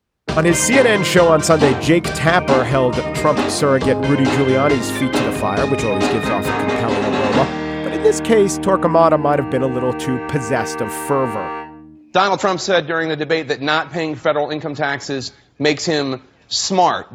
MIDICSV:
0, 0, Header, 1, 8, 480
1, 0, Start_track
1, 0, Key_signature, -3, "major"
1, 0, Tempo, 439239
1, 315, Time_signature, 4, 2, 24, 8
1, 15592, End_track
2, 0, Start_track
2, 0, Title_t, "Tonewheel organ"
2, 0, Program_c, 0, 16
2, 488, Note_on_c, 0, 74, 76
2, 559, Note_off_c, 0, 74, 0
2, 569, Note_on_c, 0, 72, 105
2, 1278, Note_on_c, 0, 70, 82
2, 1303, Note_off_c, 0, 72, 0
2, 1510, Note_on_c, 0, 67, 64
2, 1523, Note_off_c, 0, 70, 0
2, 1959, Note_off_c, 0, 67, 0
2, 2234, Note_on_c, 0, 67, 91
2, 2703, Note_on_c, 0, 65, 86
2, 2729, Note_off_c, 0, 67, 0
2, 2932, Note_off_c, 0, 65, 0
2, 2943, Note_on_c, 0, 63, 71
2, 3867, Note_off_c, 0, 63, 0
2, 4409, Note_on_c, 0, 72, 95
2, 5132, Note_on_c, 0, 70, 88
2, 5147, Note_off_c, 0, 72, 0
2, 5414, Note_on_c, 0, 74, 61
2, 5418, Note_off_c, 0, 70, 0
2, 5484, Note_on_c, 0, 72, 107
2, 5485, Note_off_c, 0, 74, 0
2, 5818, Note_off_c, 0, 72, 0
2, 5834, Note_on_c, 0, 75, 91
2, 7477, Note_off_c, 0, 75, 0
2, 15592, End_track
3, 0, Start_track
3, 0, Title_t, "Clean electric guitar"
3, 0, Program_c, 1, 27
3, 784, Note_on_c, 1, 58, 81
3, 793, Note_on_c, 1, 63, 75
3, 802, Note_on_c, 1, 67, 78
3, 912, Note_off_c, 1, 58, 0
3, 917, Note_off_c, 1, 63, 0
3, 921, Note_off_c, 1, 67, 0
3, 1746, Note_on_c, 1, 58, 76
3, 1756, Note_on_c, 1, 63, 89
3, 1765, Note_on_c, 1, 67, 93
3, 1873, Note_off_c, 1, 58, 0
3, 1878, Note_off_c, 1, 63, 0
3, 1883, Note_off_c, 1, 67, 0
3, 2717, Note_on_c, 1, 58, 64
3, 2722, Note_on_c, 1, 63, 80
3, 2730, Note_on_c, 1, 67, 79
3, 2839, Note_off_c, 1, 58, 0
3, 2842, Note_off_c, 1, 63, 0
3, 2846, Note_off_c, 1, 67, 0
3, 3669, Note_on_c, 1, 58, 69
3, 3680, Note_on_c, 1, 63, 77
3, 3686, Note_on_c, 1, 67, 82
3, 3796, Note_off_c, 1, 58, 0
3, 3801, Note_off_c, 1, 63, 0
3, 3805, Note_off_c, 1, 67, 0
3, 4646, Note_on_c, 1, 63, 80
3, 4654, Note_on_c, 1, 68, 71
3, 4660, Note_on_c, 1, 72, 82
3, 4765, Note_off_c, 1, 63, 0
3, 4770, Note_off_c, 1, 68, 0
3, 4773, Note_off_c, 1, 72, 0
3, 5603, Note_on_c, 1, 63, 91
3, 5611, Note_on_c, 1, 68, 89
3, 5620, Note_on_c, 1, 72, 92
3, 5725, Note_off_c, 1, 63, 0
3, 5729, Note_off_c, 1, 68, 0
3, 5734, Note_off_c, 1, 72, 0
3, 6558, Note_on_c, 1, 63, 78
3, 6562, Note_on_c, 1, 68, 80
3, 6567, Note_on_c, 1, 72, 82
3, 6684, Note_off_c, 1, 63, 0
3, 6686, Note_off_c, 1, 68, 0
3, 6688, Note_off_c, 1, 72, 0
3, 7514, Note_on_c, 1, 63, 88
3, 7522, Note_on_c, 1, 68, 93
3, 7527, Note_on_c, 1, 72, 96
3, 7642, Note_off_c, 1, 63, 0
3, 7646, Note_off_c, 1, 68, 0
3, 7649, Note_off_c, 1, 72, 0
3, 7977, Note_on_c, 1, 58, 82
3, 8014, Note_on_c, 1, 63, 90
3, 8038, Note_on_c, 1, 67, 86
3, 13052, Note_off_c, 1, 58, 0
3, 13088, Note_off_c, 1, 63, 0
3, 13112, Note_off_c, 1, 67, 0
3, 15592, End_track
4, 0, Start_track
4, 0, Title_t, "Clean electric guitar"
4, 0, Program_c, 2, 27
4, 548, Note_on_c, 2, 63, 69
4, 748, Note_off_c, 2, 63, 0
4, 1037, Note_on_c, 2, 65, 72
4, 1233, Note_off_c, 2, 65, 0
4, 1270, Note_on_c, 2, 65, 70
4, 1723, Note_off_c, 2, 65, 0
4, 1755, Note_on_c, 2, 63, 61
4, 2206, Note_off_c, 2, 63, 0
4, 2480, Note_on_c, 2, 63, 65
4, 2675, Note_off_c, 2, 63, 0
4, 2961, Note_on_c, 2, 65, 72
4, 3156, Note_off_c, 2, 65, 0
4, 3201, Note_on_c, 2, 63, 85
4, 3396, Note_off_c, 2, 63, 0
4, 3444, Note_on_c, 2, 58, 84
4, 3638, Note_off_c, 2, 58, 0
4, 3922, Note_on_c, 2, 60, 72
4, 4117, Note_off_c, 2, 60, 0
4, 4411, Note_on_c, 2, 63, 73
4, 4603, Note_off_c, 2, 63, 0
4, 4888, Note_on_c, 2, 65, 73
4, 5082, Note_off_c, 2, 65, 0
4, 5132, Note_on_c, 2, 65, 78
4, 5578, Note_off_c, 2, 65, 0
4, 5615, Note_on_c, 2, 63, 69
4, 6060, Note_off_c, 2, 63, 0
4, 6331, Note_on_c, 2, 63, 71
4, 6525, Note_off_c, 2, 63, 0
4, 6809, Note_on_c, 2, 65, 67
4, 7004, Note_off_c, 2, 65, 0
4, 7052, Note_on_c, 2, 63, 77
4, 7246, Note_off_c, 2, 63, 0
4, 7284, Note_on_c, 2, 58, 80
4, 7481, Note_off_c, 2, 58, 0
4, 7766, Note_on_c, 2, 60, 75
4, 7963, Note_off_c, 2, 60, 0
4, 8011, Note_on_c, 2, 58, 73
4, 9405, Note_off_c, 2, 58, 0
4, 15592, End_track
5, 0, Start_track
5, 0, Title_t, "Grand piano"
5, 0, Program_c, 3, 0
5, 302, Note_on_c, 3, 55, 76
5, 307, Note_on_c, 3, 58, 76
5, 307, Note_on_c, 3, 63, 69
5, 313, Note_on_c, 3, 67, 91
5, 555, Note_off_c, 3, 55, 0
5, 558, Note_off_c, 3, 58, 0
5, 558, Note_off_c, 3, 63, 0
5, 561, Note_off_c, 3, 67, 0
5, 664, Note_on_c, 3, 55, 63
5, 666, Note_on_c, 3, 58, 53
5, 674, Note_on_c, 3, 63, 59
5, 677, Note_on_c, 3, 67, 69
5, 916, Note_off_c, 3, 55, 0
5, 917, Note_off_c, 3, 58, 0
5, 921, Note_off_c, 3, 63, 0
5, 923, Note_off_c, 3, 67, 0
5, 1031, Note_on_c, 3, 55, 66
5, 1033, Note_on_c, 3, 58, 56
5, 1037, Note_on_c, 3, 63, 53
5, 1039, Note_on_c, 3, 67, 68
5, 1280, Note_off_c, 3, 55, 0
5, 1280, Note_off_c, 3, 58, 0
5, 1283, Note_off_c, 3, 63, 0
5, 1283, Note_off_c, 3, 67, 0
5, 1385, Note_on_c, 3, 55, 70
5, 1389, Note_on_c, 3, 58, 61
5, 1395, Note_on_c, 3, 67, 71
5, 1396, Note_on_c, 3, 63, 64
5, 1719, Note_off_c, 3, 55, 0
5, 1721, Note_off_c, 3, 58, 0
5, 1724, Note_off_c, 3, 63, 0
5, 1724, Note_off_c, 3, 67, 0
5, 1880, Note_on_c, 3, 55, 64
5, 1884, Note_on_c, 3, 58, 64
5, 1885, Note_on_c, 3, 63, 62
5, 1888, Note_on_c, 3, 65, 76
5, 2125, Note_off_c, 3, 55, 0
5, 2126, Note_off_c, 3, 58, 0
5, 2127, Note_off_c, 3, 63, 0
5, 2128, Note_off_c, 3, 65, 0
5, 2235, Note_on_c, 3, 55, 73
5, 2238, Note_on_c, 3, 58, 63
5, 2242, Note_on_c, 3, 63, 61
5, 2244, Note_on_c, 3, 67, 78
5, 2482, Note_off_c, 3, 55, 0
5, 2483, Note_off_c, 3, 58, 0
5, 2486, Note_off_c, 3, 63, 0
5, 2487, Note_off_c, 3, 67, 0
5, 2595, Note_on_c, 3, 55, 62
5, 2598, Note_on_c, 3, 58, 57
5, 2602, Note_on_c, 3, 63, 64
5, 2605, Note_on_c, 3, 67, 75
5, 2842, Note_off_c, 3, 55, 0
5, 2844, Note_off_c, 3, 58, 0
5, 2846, Note_off_c, 3, 63, 0
5, 2847, Note_off_c, 3, 67, 0
5, 2964, Note_on_c, 3, 55, 58
5, 2970, Note_on_c, 3, 58, 58
5, 2973, Note_on_c, 3, 63, 56
5, 2975, Note_on_c, 3, 67, 72
5, 3207, Note_off_c, 3, 55, 0
5, 3210, Note_off_c, 3, 58, 0
5, 3211, Note_off_c, 3, 63, 0
5, 3213, Note_off_c, 3, 67, 0
5, 3319, Note_on_c, 3, 55, 65
5, 3323, Note_on_c, 3, 63, 61
5, 3325, Note_on_c, 3, 58, 68
5, 3328, Note_on_c, 3, 67, 73
5, 3648, Note_off_c, 3, 55, 0
5, 3650, Note_off_c, 3, 58, 0
5, 3650, Note_off_c, 3, 63, 0
5, 3652, Note_off_c, 3, 67, 0
5, 3796, Note_on_c, 3, 58, 71
5, 3797, Note_on_c, 3, 55, 74
5, 3802, Note_on_c, 3, 63, 77
5, 3805, Note_on_c, 3, 65, 93
5, 4044, Note_off_c, 3, 58, 0
5, 4045, Note_off_c, 3, 55, 0
5, 4047, Note_off_c, 3, 63, 0
5, 4048, Note_off_c, 3, 65, 0
5, 4167, Note_on_c, 3, 60, 77
5, 4169, Note_on_c, 3, 56, 77
5, 4171, Note_on_c, 3, 63, 72
5, 4177, Note_on_c, 3, 68, 93
5, 4410, Note_off_c, 3, 60, 0
5, 4411, Note_off_c, 3, 56, 0
5, 4412, Note_off_c, 3, 63, 0
5, 4414, Note_off_c, 3, 68, 0
5, 4529, Note_on_c, 3, 56, 67
5, 4532, Note_on_c, 3, 60, 60
5, 4535, Note_on_c, 3, 65, 74
5, 4536, Note_on_c, 3, 63, 58
5, 4771, Note_off_c, 3, 56, 0
5, 4773, Note_off_c, 3, 60, 0
5, 4774, Note_off_c, 3, 63, 0
5, 4774, Note_off_c, 3, 65, 0
5, 4888, Note_on_c, 3, 56, 69
5, 4891, Note_on_c, 3, 60, 58
5, 4896, Note_on_c, 3, 63, 63
5, 4900, Note_on_c, 3, 68, 74
5, 5131, Note_off_c, 3, 56, 0
5, 5132, Note_off_c, 3, 60, 0
5, 5135, Note_off_c, 3, 63, 0
5, 5137, Note_off_c, 3, 68, 0
5, 5238, Note_on_c, 3, 56, 71
5, 5241, Note_on_c, 3, 63, 62
5, 5245, Note_on_c, 3, 60, 65
5, 5249, Note_on_c, 3, 67, 77
5, 5569, Note_off_c, 3, 56, 0
5, 5570, Note_off_c, 3, 63, 0
5, 5573, Note_off_c, 3, 60, 0
5, 5575, Note_off_c, 3, 67, 0
5, 5719, Note_on_c, 3, 56, 68
5, 5721, Note_on_c, 3, 60, 67
5, 5731, Note_on_c, 3, 63, 61
5, 5736, Note_on_c, 3, 67, 72
5, 5967, Note_off_c, 3, 56, 0
5, 5968, Note_off_c, 3, 60, 0
5, 5973, Note_off_c, 3, 63, 0
5, 5976, Note_off_c, 3, 67, 0
5, 6077, Note_on_c, 3, 56, 70
5, 6081, Note_on_c, 3, 60, 63
5, 6082, Note_on_c, 3, 63, 62
5, 6086, Note_on_c, 3, 68, 76
5, 6327, Note_off_c, 3, 56, 0
5, 6329, Note_off_c, 3, 60, 0
5, 6329, Note_off_c, 3, 63, 0
5, 6331, Note_off_c, 3, 68, 0
5, 6445, Note_on_c, 3, 56, 75
5, 6451, Note_on_c, 3, 60, 72
5, 6455, Note_on_c, 3, 63, 72
5, 6461, Note_on_c, 3, 68, 87
5, 6691, Note_off_c, 3, 56, 0
5, 6694, Note_off_c, 3, 60, 0
5, 6696, Note_off_c, 3, 63, 0
5, 6699, Note_off_c, 3, 68, 0
5, 6799, Note_on_c, 3, 56, 69
5, 6807, Note_on_c, 3, 60, 72
5, 6810, Note_on_c, 3, 63, 75
5, 6810, Note_on_c, 3, 70, 88
5, 7049, Note_off_c, 3, 56, 0
5, 7052, Note_off_c, 3, 60, 0
5, 7054, Note_off_c, 3, 63, 0
5, 7054, Note_off_c, 3, 70, 0
5, 7166, Note_on_c, 3, 56, 78
5, 7171, Note_on_c, 3, 63, 72
5, 7173, Note_on_c, 3, 60, 71
5, 7175, Note_on_c, 3, 68, 89
5, 7495, Note_off_c, 3, 56, 0
5, 7497, Note_off_c, 3, 63, 0
5, 7498, Note_off_c, 3, 60, 0
5, 7499, Note_off_c, 3, 68, 0
5, 7641, Note_on_c, 3, 56, 80
5, 7642, Note_on_c, 3, 63, 75
5, 7648, Note_on_c, 3, 60, 73
5, 7655, Note_on_c, 3, 68, 86
5, 7890, Note_off_c, 3, 56, 0
5, 7891, Note_off_c, 3, 63, 0
5, 7893, Note_off_c, 3, 60, 0
5, 7897, Note_off_c, 3, 68, 0
5, 7984, Note_on_c, 3, 55, 73
5, 8000, Note_on_c, 3, 58, 69
5, 8016, Note_on_c, 3, 63, 69
5, 8028, Note_on_c, 3, 67, 89
5, 13015, Note_off_c, 3, 55, 0
5, 13030, Note_off_c, 3, 58, 0
5, 13046, Note_off_c, 3, 63, 0
5, 13059, Note_off_c, 3, 67, 0
5, 15592, End_track
6, 0, Start_track
6, 0, Title_t, "Horn section"
6, 0, Program_c, 4, 61
6, 6813, Note_on_c, 4, 68, 91
6, 6814, Note_on_c, 4, 51, 86
6, 6817, Note_on_c, 4, 60, 78
6, 6887, Note_off_c, 4, 51, 0
6, 6887, Note_off_c, 4, 68, 0
6, 6889, Note_off_c, 4, 60, 0
6, 7050, Note_on_c, 4, 60, 91
6, 7051, Note_on_c, 4, 68, 93
6, 7056, Note_on_c, 4, 51, 81
6, 7390, Note_off_c, 4, 60, 0
6, 7390, Note_off_c, 4, 68, 0
6, 7393, Note_off_c, 4, 51, 0
6, 8012, Note_on_c, 4, 58, 81
6, 8013, Note_on_c, 4, 51, 86
6, 8015, Note_on_c, 4, 67, 88
6, 12678, Note_off_c, 4, 51, 0
6, 12678, Note_off_c, 4, 58, 0
6, 12679, Note_off_c, 4, 67, 0
6, 15592, End_track
7, 0, Start_track
7, 0, Title_t, "Fingered electric bass"
7, 0, Program_c, 5, 33
7, 312, Note_on_c, 5, 39, 94
7, 513, Note_off_c, 5, 39, 0
7, 671, Note_on_c, 5, 39, 88
7, 772, Note_off_c, 5, 39, 0
7, 790, Note_on_c, 5, 34, 87
7, 991, Note_off_c, 5, 34, 0
7, 1030, Note_on_c, 5, 51, 100
7, 1231, Note_off_c, 5, 51, 0
7, 1275, Note_on_c, 5, 39, 82
7, 1574, Note_off_c, 5, 39, 0
7, 1636, Note_on_c, 5, 41, 83
7, 1934, Note_off_c, 5, 41, 0
7, 2001, Note_on_c, 5, 38, 84
7, 2198, Note_off_c, 5, 38, 0
7, 2235, Note_on_c, 5, 39, 104
7, 2434, Note_off_c, 5, 39, 0
7, 2597, Note_on_c, 5, 39, 76
7, 2896, Note_off_c, 5, 39, 0
7, 2963, Note_on_c, 5, 38, 86
7, 3159, Note_off_c, 5, 38, 0
7, 3202, Note_on_c, 5, 39, 95
7, 3499, Note_off_c, 5, 39, 0
7, 3559, Note_on_c, 5, 36, 82
7, 3658, Note_off_c, 5, 36, 0
7, 3680, Note_on_c, 5, 30, 79
7, 3878, Note_off_c, 5, 30, 0
7, 3915, Note_on_c, 5, 31, 82
7, 4116, Note_off_c, 5, 31, 0
7, 4167, Note_on_c, 5, 32, 106
7, 4363, Note_off_c, 5, 32, 0
7, 4525, Note_on_c, 5, 32, 92
7, 4646, Note_on_c, 5, 39, 94
7, 4662, Note_off_c, 5, 32, 0
7, 4887, Note_off_c, 5, 39, 0
7, 4887, Note_on_c, 5, 44, 92
7, 5084, Note_off_c, 5, 44, 0
7, 5129, Note_on_c, 5, 32, 88
7, 5425, Note_off_c, 5, 32, 0
7, 5489, Note_on_c, 5, 36, 85
7, 5585, Note_off_c, 5, 36, 0
7, 5612, Note_on_c, 5, 39, 81
7, 5807, Note_off_c, 5, 39, 0
7, 5852, Note_on_c, 5, 44, 103
7, 6047, Note_off_c, 5, 44, 0
7, 6089, Note_on_c, 5, 32, 100
7, 6286, Note_off_c, 5, 32, 0
7, 6434, Note_on_c, 5, 32, 78
7, 6537, Note_off_c, 5, 32, 0
7, 6563, Note_on_c, 5, 39, 85
7, 6762, Note_off_c, 5, 39, 0
7, 6807, Note_on_c, 5, 44, 99
7, 7005, Note_off_c, 5, 44, 0
7, 7050, Note_on_c, 5, 32, 79
7, 7347, Note_off_c, 5, 32, 0
7, 7398, Note_on_c, 5, 34, 77
7, 7501, Note_off_c, 5, 34, 0
7, 7515, Note_on_c, 5, 37, 80
7, 7718, Note_off_c, 5, 37, 0
7, 7753, Note_on_c, 5, 38, 81
7, 7957, Note_off_c, 5, 38, 0
7, 7994, Note_on_c, 5, 39, 91
7, 13025, Note_off_c, 5, 39, 0
7, 15592, End_track
8, 0, Start_track
8, 0, Title_t, "Drums"
8, 311, Note_on_c, 9, 54, 73
8, 314, Note_on_c, 9, 42, 90
8, 315, Note_on_c, 9, 36, 118
8, 420, Note_off_c, 9, 54, 0
8, 423, Note_off_c, 9, 42, 0
8, 424, Note_off_c, 9, 36, 0
8, 550, Note_on_c, 9, 36, 76
8, 559, Note_on_c, 9, 42, 71
8, 659, Note_off_c, 9, 36, 0
8, 668, Note_off_c, 9, 42, 0
8, 783, Note_on_c, 9, 42, 90
8, 798, Note_on_c, 9, 54, 87
8, 801, Note_on_c, 9, 38, 94
8, 892, Note_off_c, 9, 42, 0
8, 907, Note_off_c, 9, 54, 0
8, 910, Note_off_c, 9, 38, 0
8, 915, Note_on_c, 9, 38, 30
8, 1024, Note_off_c, 9, 38, 0
8, 1034, Note_on_c, 9, 42, 65
8, 1143, Note_off_c, 9, 42, 0
8, 1270, Note_on_c, 9, 54, 65
8, 1273, Note_on_c, 9, 42, 79
8, 1275, Note_on_c, 9, 36, 81
8, 1380, Note_off_c, 9, 54, 0
8, 1382, Note_off_c, 9, 42, 0
8, 1384, Note_off_c, 9, 36, 0
8, 1520, Note_on_c, 9, 42, 56
8, 1629, Note_off_c, 9, 42, 0
8, 1630, Note_on_c, 9, 42, 55
8, 1739, Note_on_c, 9, 54, 83
8, 1740, Note_off_c, 9, 42, 0
8, 1753, Note_on_c, 9, 42, 81
8, 1766, Note_on_c, 9, 38, 107
8, 1848, Note_off_c, 9, 54, 0
8, 1862, Note_off_c, 9, 42, 0
8, 1875, Note_off_c, 9, 38, 0
8, 1988, Note_on_c, 9, 42, 66
8, 2001, Note_on_c, 9, 36, 85
8, 2098, Note_off_c, 9, 42, 0
8, 2110, Note_off_c, 9, 36, 0
8, 2233, Note_on_c, 9, 54, 76
8, 2236, Note_on_c, 9, 42, 93
8, 2237, Note_on_c, 9, 36, 112
8, 2343, Note_off_c, 9, 54, 0
8, 2345, Note_off_c, 9, 42, 0
8, 2346, Note_off_c, 9, 36, 0
8, 2473, Note_on_c, 9, 36, 75
8, 2480, Note_on_c, 9, 42, 66
8, 2582, Note_off_c, 9, 36, 0
8, 2589, Note_off_c, 9, 42, 0
8, 2709, Note_on_c, 9, 42, 94
8, 2716, Note_on_c, 9, 54, 90
8, 2727, Note_on_c, 9, 38, 97
8, 2818, Note_off_c, 9, 42, 0
8, 2825, Note_off_c, 9, 54, 0
8, 2836, Note_off_c, 9, 38, 0
8, 2960, Note_on_c, 9, 36, 92
8, 2960, Note_on_c, 9, 42, 60
8, 3069, Note_off_c, 9, 36, 0
8, 3070, Note_off_c, 9, 42, 0
8, 3195, Note_on_c, 9, 54, 69
8, 3197, Note_on_c, 9, 42, 78
8, 3199, Note_on_c, 9, 36, 73
8, 3305, Note_off_c, 9, 54, 0
8, 3306, Note_off_c, 9, 42, 0
8, 3309, Note_off_c, 9, 36, 0
8, 3440, Note_on_c, 9, 42, 60
8, 3446, Note_on_c, 9, 36, 81
8, 3550, Note_off_c, 9, 42, 0
8, 3555, Note_off_c, 9, 36, 0
8, 3560, Note_on_c, 9, 42, 55
8, 3669, Note_off_c, 9, 42, 0
8, 3676, Note_on_c, 9, 42, 84
8, 3680, Note_on_c, 9, 54, 79
8, 3689, Note_on_c, 9, 38, 98
8, 3785, Note_off_c, 9, 42, 0
8, 3789, Note_off_c, 9, 54, 0
8, 3799, Note_off_c, 9, 38, 0
8, 3800, Note_on_c, 9, 42, 46
8, 3909, Note_off_c, 9, 42, 0
8, 3914, Note_on_c, 9, 46, 47
8, 4023, Note_off_c, 9, 46, 0
8, 4158, Note_on_c, 9, 54, 75
8, 4161, Note_on_c, 9, 42, 103
8, 4166, Note_on_c, 9, 36, 116
8, 4267, Note_off_c, 9, 54, 0
8, 4271, Note_off_c, 9, 42, 0
8, 4276, Note_off_c, 9, 36, 0
8, 4402, Note_on_c, 9, 36, 82
8, 4412, Note_on_c, 9, 42, 69
8, 4512, Note_off_c, 9, 36, 0
8, 4521, Note_off_c, 9, 42, 0
8, 4640, Note_on_c, 9, 42, 100
8, 4654, Note_on_c, 9, 54, 92
8, 4658, Note_on_c, 9, 38, 94
8, 4749, Note_off_c, 9, 42, 0
8, 4764, Note_off_c, 9, 54, 0
8, 4767, Note_off_c, 9, 38, 0
8, 4780, Note_on_c, 9, 38, 33
8, 4889, Note_off_c, 9, 38, 0
8, 4896, Note_on_c, 9, 42, 62
8, 5005, Note_off_c, 9, 42, 0
8, 5129, Note_on_c, 9, 36, 87
8, 5130, Note_on_c, 9, 42, 84
8, 5131, Note_on_c, 9, 54, 69
8, 5239, Note_off_c, 9, 36, 0
8, 5239, Note_off_c, 9, 42, 0
8, 5240, Note_off_c, 9, 54, 0
8, 5373, Note_on_c, 9, 42, 56
8, 5482, Note_off_c, 9, 42, 0
8, 5606, Note_on_c, 9, 42, 77
8, 5608, Note_on_c, 9, 54, 78
8, 5619, Note_on_c, 9, 38, 104
8, 5715, Note_off_c, 9, 42, 0
8, 5718, Note_off_c, 9, 54, 0
8, 5728, Note_off_c, 9, 38, 0
8, 5837, Note_on_c, 9, 42, 57
8, 5852, Note_on_c, 9, 36, 82
8, 5946, Note_off_c, 9, 42, 0
8, 5962, Note_off_c, 9, 36, 0
8, 6081, Note_on_c, 9, 42, 100
8, 6089, Note_on_c, 9, 36, 121
8, 6095, Note_on_c, 9, 54, 75
8, 6191, Note_off_c, 9, 42, 0
8, 6198, Note_off_c, 9, 36, 0
8, 6204, Note_off_c, 9, 54, 0
8, 6323, Note_on_c, 9, 36, 85
8, 6326, Note_on_c, 9, 42, 68
8, 6432, Note_off_c, 9, 36, 0
8, 6436, Note_off_c, 9, 42, 0
8, 6560, Note_on_c, 9, 42, 96
8, 6575, Note_on_c, 9, 54, 96
8, 6578, Note_on_c, 9, 38, 95
8, 6669, Note_off_c, 9, 42, 0
8, 6684, Note_off_c, 9, 54, 0
8, 6688, Note_off_c, 9, 38, 0
8, 6808, Note_on_c, 9, 36, 90
8, 6808, Note_on_c, 9, 42, 63
8, 6917, Note_off_c, 9, 36, 0
8, 6918, Note_off_c, 9, 42, 0
8, 7042, Note_on_c, 9, 54, 65
8, 7049, Note_on_c, 9, 36, 78
8, 7060, Note_on_c, 9, 38, 50
8, 7151, Note_off_c, 9, 54, 0
8, 7158, Note_off_c, 9, 36, 0
8, 7170, Note_off_c, 9, 38, 0
8, 7294, Note_on_c, 9, 38, 66
8, 7404, Note_off_c, 9, 38, 0
8, 7522, Note_on_c, 9, 54, 72
8, 7536, Note_on_c, 9, 38, 73
8, 7631, Note_off_c, 9, 54, 0
8, 7645, Note_off_c, 9, 38, 0
8, 7655, Note_on_c, 9, 38, 66
8, 7765, Note_off_c, 9, 38, 0
8, 7778, Note_on_c, 9, 38, 94
8, 7887, Note_off_c, 9, 38, 0
8, 7892, Note_on_c, 9, 38, 76
8, 7998, Note_on_c, 9, 54, 82
8, 8002, Note_off_c, 9, 38, 0
8, 8004, Note_on_c, 9, 43, 102
8, 8004, Note_on_c, 9, 49, 81
8, 8014, Note_on_c, 9, 38, 108
8, 8107, Note_off_c, 9, 54, 0
8, 8113, Note_off_c, 9, 43, 0
8, 8113, Note_off_c, 9, 49, 0
8, 8123, Note_off_c, 9, 38, 0
8, 15592, End_track
0, 0, End_of_file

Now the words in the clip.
On his CNN show on Sunday, Jake Tapper held Trump surrogate Rudy Giuliani's feet to the fire, which always gives off a compelling aroma. But in this case, Torquemada might have been a little too possessed of fervor. Donald Trump said during the debate that not paying federal income taxes makes him smart.